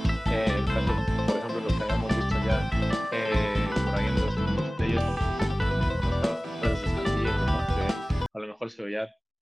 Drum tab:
CC |----------------|x---------------|----------------|x---------------|
HH |o-o-o-o-o-o-o-o-|--o-o-o-o-o-o-o-|o-o-o-o---------|--o-o-o-o-o-o-o-|
SD |--o-o-------oo--|--o-o-------oo--|--o-o---o-------|--o-o-------oo--|
T1 |----------------|----------------|----------oo----|----------------|
T2 |----------------|----------------|------------o---|----------------|
FT |----------------|----------------|--------------oo|----------------|
BD |o-o---o-o-o-----|o-o---o-o-o-----|o-o---o-o-------|--o---o-o-o-----|

CC |----------------|
HH |o-o-o-o-o-o-o-o-|
SD |--o-o-------oo--|
T1 |----------------|
T2 |----------------|
FT |----------------|
BD |o-o---o-o-o---o-|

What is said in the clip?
eh, el caso, por ejemplo, lo que habíamos visto ya por ahí en los, en los playoffs con, el, con los padres de San Diego, ¿no? Que a lo mejor se veía